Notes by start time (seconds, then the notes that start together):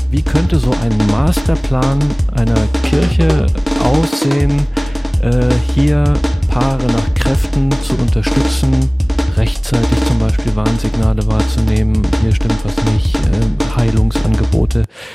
Already playing: C2
0.17 kick, closed hi-hat
0.26 snare
0.35 snare, closed hi-hat
0.45 kick
0.54 D#1, kick, closed hi-hat
0.63 snare
0.72 snare
0.82 closed hi-hat
0.91 snare
1.00 snare
1.09 snare, closed hi-hat
1.18 kick
1.27 kick, closed hi-hat
1.37 snare, closed hi-hat
1.46 F1, kick, closed hi-hat
1.55 snare
1.64 snare, closed hi-hat
1.82 snare, closed hi-hat
1.92 closed hi-hat
2.01 snare, closed hi-hat
2.10 snare
2.19 kick, closed hi-hat
2.38 closed hi-hat
2.47 C2, snare
2.56 snare, open hi-hat
2.74 snare, closed hi-hat
2.84 snare, closed hi-hat
2.93 snare, closed hi-hat
3.02 snare, closed hi-hat
3.11 kick, closed hi-hat
3.21 snare
3.30 snare, closed hi-hat
3.39 kick
3.48 D#1, kick, closed hi-hat
3.57 snare
3.66 snare, closed hi-hat
3.71 snare, closed hi-hat
3.76 snare, closed hi-hat
3.80 snare, closed hi-hat
3.85 A#1, snare, closed hi-hat
3.94 snare, closed hi-hat
4.03 snare, closed hi-hat
4.13 snare, closed hi-hat
4.22 snare, closed hi-hat
4.31 snare, closed hi-hat
4.40 F1, kick, closed hi-hat
4.49 snare
4.58 snare, closed hi-hat
4.77 snare, closed hi-hat
4.86 closed hi-hat
4.95 snare, closed hi-hat
5.05 snare
5.14 kick, closed hi-hat
5.32 closed hi-hat
5.42 C2, snare
5.50 snare, open hi-hat
5.69 snare, closed hi-hat
5.78 snare
5.87 closed hi-hat
6.06 kick, closed hi-hat
6.15 snare
6.24 snare, closed hi-hat
6.34 kick
6.43 D#1, kick, closed hi-hat
6.52 snare
6.61 snare
6.71 closed hi-hat
6.80 snare
6.89 snare
6.98 snare, closed hi-hat
7.07 kick
7.16 kick, closed hi-hat
7.26 snare, closed hi-hat
7.35 F1, kick, closed hi-hat
7.44 snare
7.53 snare, closed hi-hat
7.71 snare, closed hi-hat
7.81 closed hi-hat
7.90 snare, closed hi-hat
7.99 snare
8.08 kick, closed hi-hat
8.27 snare, closed hi-hat
8.31 snare, closed hi-hat
8.36 C2, snare, closed hi-hat
8.40 snare, closed hi-hat
8.45 snare, open hi-hat
8.63 snare, closed hi-hat
8.73 snare
8.82 closed hi-hat
9.00 kick, closed hi-hat
9.10 snare
9.19 snare, closed hi-hat
9.28 kick
9.37 D#1, kick, closed hi-hat
9.46 snare
9.55 closed hi-hat
9.74 snare, closed hi-hat
9.83 C2, snare, closed hi-hat
9.92 snare, closed hi-hat
9.97 snare, closed hi-hat
10.02 snare, closed hi-hat
10.06 snare, closed hi-hat
10.11 A#1, snare, closed hi-hat
10.20 snare
10.29 F1, kick, closed hi-hat
10.39 snare
10.47 snare, closed hi-hat
10.66 snare, closed hi-hat
10.75 closed hi-hat
10.84 snare, closed hi-hat
10.94 snare
11.03 kick, closed hi-hat
11.21 closed hi-hat
11.31 C2, snare
11.40 snare, open hi-hat
11.58 snare, closed hi-hat
11.67 snare
11.76 closed hi-hat
11.95 kick, closed hi-hat
12.04 snare
12.13 snare, closed hi-hat
12.22 kick
12.31 D#1, kick, closed hi-hat
12.41 snare
12.50 snare
12.59 closed hi-hat
12.68 snare
12.78 snare
12.87 snare, closed hi-hat
12.96 kick
13.05 kick, closed hi-hat
13.14 snare, closed hi-hat
13.23 F1, kick, closed hi-hat
13.33 snare
13.42 snare, closed hi-hat
13.60 snare, closed hi-hat
13.70 closed hi-hat
13.79 snare, closed hi-hat
13.88 snare
13.97 kick, closed hi-hat
14.15 snare, closed hi-hat
14.25 C2, closed hi-hat
14.34 snare, closed hi-hat
14.43 snare
14.52 kick, closed hi-hat
14.71 closed hi-hat